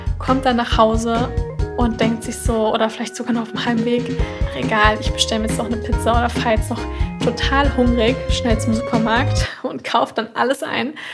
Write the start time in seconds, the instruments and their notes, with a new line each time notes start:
0.06 upright bass F1, kick, closed hi-hat
0.27 upright piano D4 G#4 C5, finger snap, snare, closed hi-hat
0.50 upright bass D2, closed hi-hat
0.61 closed hi-hat
0.71 upright bass D#2, upright piano D#4 F#4 A#4, kick, closed hi-hat
0.94 kick, closed hi-hat
1.15 upright bass A#1, upright piano D#4 F#4 C#5, tonewheel organ A#4, finger snap, snare, closed hi-hat
1.37 upright bass D#3, kick, closed hi-hat
1.50 tonewheel organ C5
1.59 upright bass D#2, upright piano D#4 F#4 A#4, tonewheel organ G#4, kick, closed hi-hat
1.81 tonewheel organ F#4, kick, closed hi-hat
1.91 upright bass F#2, snare
2.01 upright piano D#4 F#4 A#4, finger snap, snare, closed hi-hat
2.24 upright bass D2, tonewheel organ F#4, closed hi-hat
2.35 closed hi-hat
2.46 kick, crash
3.33 snare
3.55 snare
3.66 snare
3.77 tonewheel organ A#4, snare
3.98 snare
4.09 snare
4.19 upright bass F2, upright piano D#4 F4 G#4, tonewheel organ C5, kick, crash
4.41 upright bass D#2, tonewheel organ C#5, kick, closed hi-hat
4.52 snare
4.62 upright piano D#4 F4 G#4, tonewheel organ C5, finger snap, snare, closed hi-hat
4.84 upright bass G#2, kick, closed hi-hat
4.95 closed hi-hat
5.05 upright bass D#2, upright piano D#4 F4 G#4, kick, closed hi-hat
5.09 tonewheel organ C5
5.28 closed hi-hat
5.39 upright bass C2
5.49 upright bass F2, upright piano D#4 F4 G#4, finger snap, snare, closed hi-hat
5.65 tonewheel organ G4
5.71 upright bass E2, tonewheel organ G#4, closed hi-hat
5.82 closed hi-hat
5.92 upright bass F2, upright piano D#4 F4 A#4, kick, closed hi-hat
6.14 upright bass D#2, kick, closed hi-hat
6.25 snare
6.35 upright piano D#4 F4 G#4, finger snap, snare, closed hi-hat
6.57 upright bass G#2, clean electric guitar D#4, kick, closed hi-hat
6.68 closed hi-hat
6.77 upright bass C2, upright piano D#4 F4 G#4, clean electric guitar F4, closed hi-hat
7.00 upright bass F3, clean electric guitar G#4, kick, closed hi-hat
7.20 upright bass F2, upright piano D#4 F4 G#4, tonewheel organ A#4, finger snap, snare, closed hi-hat
7.42 upright bass C2, kick, open hi-hat
7.54 closed hi-hat
7.64 upright bass C#2, upright piano C4 C#4 F4, string section C5 C6, tonewheel organ C5, kick, closed hi-hat
7.86 upright bass C2, kick, closed hi-hat
7.97 snare
8.07 upright piano C4 C#4 F4, tonewheel organ C5, finger snap, snare, closed hi-hat
8.29 upright bass F2, kick, closed hi-hat
8.50 upright bass G#1, upright piano C4 C#4 F4, tonewheel organ C#5, kick, closed hi-hat
8.73 upright bass C#3, tonewheel organ C#5, string section C#5 C#6, closed hi-hat
8.93 upright piano C4 C#4 F4, finger snap, snare, closed hi-hat
9.06 muted upright bass stroke
9.16 upright bass G#1, upright piano G#3 C4 F#4, tonewheel organ C5, string section D#5 D#6, closed hi-hat
9.27 closed hi-hat
9.38 kick, closed hi-hat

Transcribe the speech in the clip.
kommt dann nach Hause und denkt sich so, oder vielleicht sogar noch auf dem Heimweg, ach egal, ich bestelle mir jetzt noch eine Pizza oder fahre jetzt noch total hungrig schnell zum Supermarkt und kaufe dann alles ein,